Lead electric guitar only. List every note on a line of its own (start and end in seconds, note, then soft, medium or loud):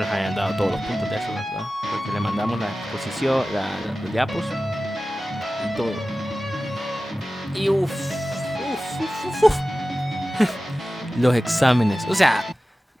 0.00 0.26 E5 loud
0.24 0.46 F#5 medium
0.46 0.68 E5 medium
0.69 0.93 F#5 loud
0.91 1.15 E5 loud
1.15 1.36 F#5 medium
1.37 1.60 G#5 loud
1.59 3.12 C#6 loud
4.29 4.51 C#5 medium
4.51 4.73 E5 loud
4.74 4.97 E5 medium
4.97 5.19 G#5 loud
5.19 5.42 F#5 loud
5.41 5.75 E5 medium
5.75 5.86 D5 medium
5.86 5.97 D5 medium
5.97 6.99 C#5 medium
7.91 8.11 C#5 medium
8.11 8.32 E5 medium
8.33 8.56 E5 medium
8.55 8.77 G#5 loud
8.78 9.00 F#5 medium
9.00 9.34 A5 medium
9.34 9.44 G#5 medium
9.44 10.53 F#5 medium
11.46 11.70 E5 medium
11.68 11.89 A5 loud
11.90 12.12 A5 medium
12.13 12.37 B5 loud
12.36 12.53 A5 medium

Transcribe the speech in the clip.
nos hayan dado todos los puntos de eso, ¿verdad? Porque le mandamos la exposición, la, la, diapos y todo. Y uff, uff, uff, uff. los exámenes, o sea,